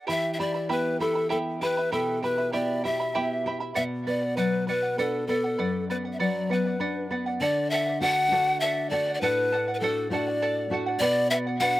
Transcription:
0.07 nylon-string guitar E3, charango E4 G4 E5 G5 B5, pan flute E5
0.34 pan flute E5
0.39 charango E4 E5 G5 B5, nylon-string guitar G4, pan flute D5
0.54 charango E4 E5 B5
0.69 nylon-string guitar B3, charango E4 G4 E5 G5 B5, pan flute B4
1.00 charango E4 E5 G5 B5, nylon-string guitar G4, pan flute A4
1.15 charango E4 E5 B5
1.29 nylon-string guitar B3, charango E4 G4 E5 G5 B5, pan flute A4
1.61 charango E4 E5 G5 B5, nylon-string guitar G4, pan flute B4
1.77 charango E4 E5 B5
1.92 nylon-string guitar B2, charango E4 G4 E5 G5 B5, pan flute A4
2.23 charango E4 E5 G5 B5, nylon-string guitar G4, pan flute B4
2.38 charango E4 E5 B5
2.53 nylon-string guitar B3, charango E4 G4 E5 G5 B5, pan flute D5
2.84 charango E4 E5 G5 B5, nylon-string guitar G4, pan flute E5
3.00 charango E4 E5 B5
3.15 nylon-string guitar B3, charango E4 G4 E5 G5 B5
3.46 charango E4 E5 G5 B5, nylon-string guitar G4
3.60 charango E4 E5 B5
3.74 nylon-string guitar B2, charango B4 D5 F#5, pan flute E5
4.07 nylon-string guitar B3, charango B4 D5 F#5, pan flute D5
4.22 charango D5 F#5
4.37 nylon-string guitar F#3, charango B4 D5 F#5, pan flute B4
4.67 nylon-string guitar B3, charango B4 D5 F#5, pan flute B4
4.83 charango D5 F#5
4.98 nylon-string guitar D4, pan flute A4, charango B4 D5 F#5
5.27 nylon-string guitar B3, pan flute A4, charango B4 D5 F#5
5.44 charango D5 F#5
5.59 nylon-string guitar F#2, charango B4 D5 F#5
5.90 nylon-string guitar B3, charango B4 D5 F#5, pan flute B4
6.05 charango D5 F#5
6.13 pan flute E5
6.19 nylon-string guitar F#3, charango B4 D5 F#5, pan flute D5
6.49 nylon-string guitar B3, charango B4 D5 F#5, pan flute B4
6.65 charango D5 F#5
6.80 nylon-string guitar D4, charango B4 D5 F#5
7.10 nylon-string guitar B3, charango B4 D5 F#5
7.26 charango D5 F#5
7.40 nylon-string guitar D3, charango A4 D5 F#5, pan flute D5
7.70 charango A4 D5 F#5, pan flute E5
7.87 charango D5 F#5
8.00 nylon-string guitar A3 D4 F#4, charango A4 D5 F#5, pan flute F#5
8.31 nylon-string guitar A3 D4 F#4, charango A4 D5 F#5
8.48 charango D5 F#5
8.60 charango A4 D5 F#5, pan flute E5
8.90 nylon-string guitar A3 D4 F#4, charango A4 D5 F#5, pan flute D5
9.07 charango D5 F#5
9.14 pan flute D5
9.21 nylon-string guitar A2, charango A4 D5 F#5, pan flute B4
9.52 charango A4 D5 F#5
9.68 charango D5 F#5
9.74 pan flute B4
9.80 nylon-string guitar A3 D4 F#4, pan flute A4, charango A4 D5 F#5
10.10 nylon-string guitar A3 D4 F#4, charango A4 D5 F#5, pan flute D5
10.28 charango D5 F#5
10.42 charango A4 D5 F#5
10.70 nylon-string guitar A3 D4 F#4, charango A4 D5 F#5
10.86 charango D5 F#5
11.00 nylon-string guitar B2, charango B4 D5 F#5, pan flute D5
11.30 charango B4 D5 F#5, pan flute E5
11.47 charango D5 F#5
11.60 nylon-string guitar B3 D4 F#4, charango B4 D5 F#5, pan flute F#5

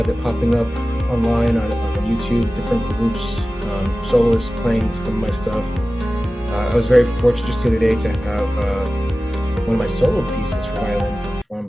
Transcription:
Already playing: string section A#3
0.04 analog synth bass C2, grand piano D#3, string section D#3 G4 C5, kick
0.28 grand piano G3, closed hi-hat
0.52 grand piano A#3, kick
0.76 grand piano C4, closed hi-hat
1.00 grand piano A#3, kick
1.24 grand piano G4, closed hi-hat
1.47 grand piano D#3, kick
1.71 grand piano G4, closed hi-hat
1.95 analog synth bass F1, grand piano F3, string section F3, kick
2.19 grand piano G3, closed hi-hat
2.43 grand piano G#3, kick
2.67 grand piano C4, closed hi-hat
2.90 grand piano G#3, kick
3.14 grand piano G3, closed hi-hat
3.38 grand piano F3, kick
3.62 grand piano G3, closed hi-hat
3.85 grand piano G#3, kick
4.09 grand piano C4, closed hi-hat
4.33 grand piano G#3, kick
4.57 grand piano G3, closed hi-hat
4.81 grand piano F3, kick
5.05 grand piano G3, closed hi-hat
5.29 grand piano G#3, kick
5.53 grand piano C4, closed hi-hat
5.75 analog synth bass A#1, string section A#3 G#4 C#5, grand piano A#3, kick
6.01 grand piano G#3, closed hi-hat
6.24 grand piano F3, kick
6.48 grand piano G#3, closed hi-hat
6.72 grand piano A#3, kick
6.96 grand piano C#4, closed hi-hat
7.19 grand piano A#3, kick
7.43 grand piano G#3, closed hi-hat
7.66 analog synth bass C2, string section D#3 G4 C5, grand piano D#3, kick
7.90 grand piano G3, closed hi-hat
8.14 grand piano A#3, kick
8.38 grand piano C4, closed hi-hat
8.62 grand piano A#3, kick
8.85 grand piano G3, closed hi-hat
9.10 grand piano D#3, kick
9.34 grand piano G3, closed hi-hat
9.57 analog synth bass F1, grand piano F3, string section F3, felt piano A#4, kick
9.81 grand piano G3, closed hi-hat
10.04 grand piano G#3, kick
10.28 grand piano C4, felt piano C5, closed hi-hat
10.52 grand piano G#3, felt piano D#5, kick
10.76 grand piano G3, felt piano F5, closed hi-hat
11.00 grand piano F3, felt piano G5, kick
11.24 grand piano G3, closed hi-hat

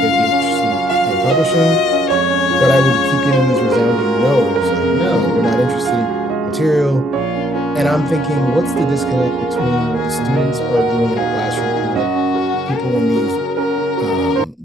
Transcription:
Already playing: grand piano F#2 C#3 F5, analog synth pad F#3 A#4 F5, violin F5
0.12 grand piano F4
0.32 grand piano C#4
0.52 grand piano F4
0.71 grand piano C#4
0.89 grand piano F4 F5, violin F5
1.10 grand piano F#4
1.30 grand piano F4 D#5, violin D#5
1.52 grand piano F#4
1.72 grand piano F4
1.91 grand piano C#4
2.09 grand piano F2 C#5, analog synth pad G#3 G#4 F5, violin C#5
2.30 grand piano C#4
2.51 grand piano F4
2.72 grand piano C#4
2.91 grand piano F4
3.13 grand piano C#4
3.31 grand piano F4 C5, violin C5
3.56 grand piano F#4
3.72 grand piano A#4, violin A#4
3.77 grand piano F4
3.98 grand piano F#4
4.19 grand piano F4
4.39 grand piano C#4
4.56 grand piano A#4
4.60 grand piano F2, violin A#4
4.82 grand piano C3
5.03 grand piano F4
5.24 grand piano C#4
5.42 grand piano F4 G#4, violin G#4
5.66 grand piano C#4
5.85 grand piano F4 F5
6.09 grand piano F#4
6.30 grand piano F4 D#5
6.51 grand piano F#4
6.72 grand piano F4
6.93 grand piano C#4
7.13 grand piano A#1 C#5, analog synth pad A#3 A#4 F5, violin F4
7.35 grand piano C#4
7.55 violin C#4, grand piano F4 A#4
7.75 grand piano F2
8.15 grand piano C#4
8.36 grand piano F4 A#4
8.56 grand piano F2
8.76 grand piano C#4 G#4, violin F4
8.96 grand piano F2
9.17 grand piano F4 A#4
9.37 grand piano C#4
9.56 grand piano D#2 A#4, analog synth pad F#4, violin F#4
9.79 grand piano D#4
9.97 grand piano F#4 A#4, violin G#4
10.19 grand piano A#2
10.36 violin A#4, grand piano D#5
10.60 grand piano D#4
10.76 grand piano F#4 A#4 F#5
10.97 grand piano A#2
11.16 grand piano D#4 F5, violin G#4
11.36 grand piano A#2
11.57 grand piano F#4 A#4
11.75 grand piano D#4
11.94 grand piano F#2 D#5, analog synth pad C#4 A#4, violin F#4
12.15 grand piano C#4
12.34 grand piano F#4 A#4
12.54 grand piano C#3
12.77 violin A#4
12.95 grand piano C#4
13.16 grand piano F#4 A#4
13.37 grand piano C#3
13.56 grand piano C#4 A#4, violin A#4
13.78 grand piano C#3
13.97 grand piano F#4 A#4
14.17 grand piano C#4
14.36 grand piano G#2 C5, analog synth pad C4 F4 F5

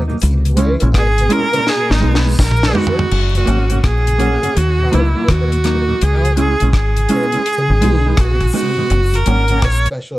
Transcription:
Already playing: fingered electric bass D#2
0.08 tonewheel organ D#2 A#2, clean electric guitar F#3 A#3 D#4
0.22 fingered electric bass C#2, closed hi-hat
0.45 tonewheel organ C#3, closed hi-hat
0.57 clean electric guitar G#3 C#4 E4, tonewheel organ G#3 C#4 E4, closed hi-hat
0.80 fingered electric bass A#1, tonewheel organ C#3, clean electric guitar G#3 C#4 E4, closed hi-hat
0.94 fingered electric bass G#1, viola G#4, kick, cross-stick, closed hi-hat
1.18 tonewheel organ C#3, closed hi-hat
1.29 clean electric guitar G#3 C#4 E4, tonewheel organ G#3 C#4 E4, viola A#4, closed hi-hat
1.52 tonewheel organ C#3, clean electric guitar G#3 C#4 E4, closed hi-hat
1.67 viola G#4, snare
1.90 fingered electric bass G#1, tonewheel organ G#2 D#3, viola D#4, snare
2.00 fingered electric bass B1, clean electric guitar G#3 B3 D#4, tonewheel organ G#3 B3 D#4
2.15 viola B3, snare
2.25 clean electric guitar G#3 B3 D#4
2.39 fingered electric bass A#1, viola A#4, kick, snare
2.51 mid tom
2.63 tonewheel organ G#2 D#3, snare
2.74 clean electric guitar G#3 B3 D#4, tonewheel organ G#3 B3 D#4, viola F#4, floor tom
2.87 floor tom
2.97 tonewheel organ G#2 D#3, clean electric guitar G#3 B3 D#4, floor tom
3.11 fingered electric bass F#1, crash
3.35 tonewheel organ F#2 C#3, viola F#4, closed hi-hat
3.46 fingered electric bass G#1, tonewheel organ F#3 A#3 C#4, clean electric guitar A#3 C#4 F#4, closed hi-hat
3.70 tonewheel organ F#2 C#3, clean electric guitar A#3 C#4 F#4, closed hi-hat
3.84 fingered electric bass A#1, viola G#4, kick, cross-stick, closed hi-hat
4.07 tonewheel organ F#2 C#3, closed hi-hat
4.19 tonewheel organ F#3 A#3 C#4, clean electric guitar A#3 C#4 F#4, closed hi-hat
4.43 tonewheel organ F#2 C#3, clean electric guitar A#3 C#4 F#4, closed hi-hat
4.57 fingered electric bass D#2, viola F#4, closed hi-hat
4.79 tonewheel organ D#2 A#2
4.92 fingered electric bass C#2, tonewheel organ F#3 A#3 D#4, clean electric guitar F#3 A#3 D#4, viola E4, closed hi-hat
5.16 clean electric guitar F#3 A#3 D#4
5.28 fingered electric bass D#2, viola F#4, kick, cross-stick, closed hi-hat
5.52 tonewheel organ D#2 A#2, closed hi-hat
5.64 clean electric guitar F#3 A#3 D#4, tonewheel organ F#3 A#3 D#4, cross-stick, closed hi-hat
5.87 tonewheel organ D#2 A#2, clean electric guitar F#3 A#3 D#4
6.01 fingered electric bass C#2, viola G#4, closed hi-hat
6.24 tonewheel organ C#3, closed hi-hat
6.36 tonewheel organ G#3 C#4 E4, clean electric guitar G#3 C#4 E4, viola G#4, closed hi-hat
6.60 fingered electric bass A#1, tonewheel organ C#3, clean electric guitar G#3 C#4 E4, closed hi-hat
6.73 fingered electric bass G#1, viola G#4, kick, cross-stick, closed hi-hat
6.96 tonewheel organ C#3, closed hi-hat
7.09 tonewheel organ G#3 C#4 E4, clean electric guitar G#3 C#4 E4, closed hi-hat
7.32 tonewheel organ C#3, clean electric guitar G#3 C#4 E4, closed hi-hat
7.46 closed hi-hat
7.68 fingered electric bass G#1, tonewheel organ G#2 D#3
7.81 fingered electric bass B1, tonewheel organ G#3 B3 D#4, clean electric guitar G#3 B3 D#4, closed hi-hat
8.05 clean electric guitar G#3 B3 D#4
8.17 fingered electric bass A#1, viola F#4, kick, cross-stick, closed hi-hat
8.40 tonewheel organ G#2 D#3, kick, closed hi-hat
8.53 tonewheel organ G#3 B3 D#4, clean electric guitar G#3 B3 D#4, viola F#4, open hi-hat
8.77 tonewheel organ G#2 D#3, clean electric guitar G#3 B3 D#4
8.90 fingered electric bass F#1, closed hi-hat
9.13 tonewheel organ F#2 C#3, viola A#4, closed hi-hat
9.26 fingered electric bass G#1, tonewheel organ F#3 A#3 C#4, clean electric guitar A#3 C#4 F#4, closed hi-hat
9.48 tonewheel organ F#2 C#3, clean electric guitar A#3 C#4 F#4, closed hi-hat
9.62 fingered electric bass A#1, viola C#5, kick, cross-stick, closed hi-hat
9.86 tonewheel organ F#2 C#3, closed hi-hat

